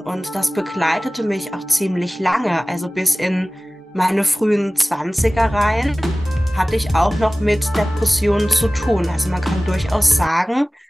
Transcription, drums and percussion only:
5.18 kick, closed hi-hat
5.40 cross-stick, closed hi-hat
5.61 closed hi-hat
5.83 closed hi-hat
5.94 closed hi-hat
6.04 snare, clap, closed hi-hat
6.25 closed hi-hat
6.31 closed hi-hat
6.37 kick
6.47 closed hi-hat
6.68 kick, cross-stick, open hi-hat
6.80 closed hi-hat
6.90 kick, closed hi-hat
7.11 cross-stick, snare, closed hi-hat
7.32 closed hi-hat
7.54 closed hi-hat
7.65 closed hi-hat
7.75 snare, clap, closed hi-hat
7.97 cross-stick, closed hi-hat
8.02 closed hi-hat
8.08 kick
8.18 closed hi-hat
8.40 open hi-hat
8.51 cross-stick, closed hi-hat
8.61 kick, closed hi-hat
8.83 cross-stick, closed hi-hat
9.04 closed hi-hat
9.26 closed hi-hat
9.37 closed hi-hat
9.47 snare, clap, closed hi-hat
9.68 closed hi-hat
9.74 closed hi-hat
9.80 kick
9.90 closed hi-hat
10.11 kick, cross-stick, open hi-hat
10.22 closed hi-hat

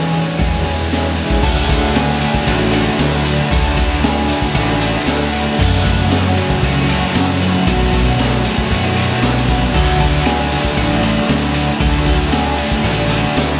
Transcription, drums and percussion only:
0.13 open hi-hat
0.39 kick, open hi-hat
0.66 open hi-hat
0.92 snare, open hi-hat
1.18 open hi-hat
1.30 kick
1.43 kick, crash
1.69 kick, ride
1.95 snare, ride
2.21 ride
2.34 kick
2.47 kick, ride
2.73 ride
2.99 snare, ride
3.25 ride
3.51 kick, ride
3.77 kick, ride
4.03 snare, ride
4.30 ride
4.42 kick
4.55 kick, ride
4.81 ride
5.07 snare, ride
5.33 ride
5.59 kick, crash
5.85 kick, ride
6.11 snare, ride
6.37 ride
6.50 kick
6.63 kick, ride
6.89 ride
7.15 snare, ride
7.42 snare, ride
7.67 kick, ride
7.93 kick, ride
8.19 snare, ride
8.45 ride
8.58 kick
8.71 kick, ride
8.97 ride
9.22 snare, ride
9.48 kick, snare, ride
9.74 kick, crash
10.00 kick, ride
10.25 snare, ride
10.52 ride
10.64 kick
10.77 kick, ride
11.03 ride
11.29 snare, ride
11.54 ride
11.80 kick, ride
12.06 kick, ride
12.32 snare, ride
12.58 ride
12.71 kick
12.84 kick, ride
13.10 ride
13.37 snare, ride

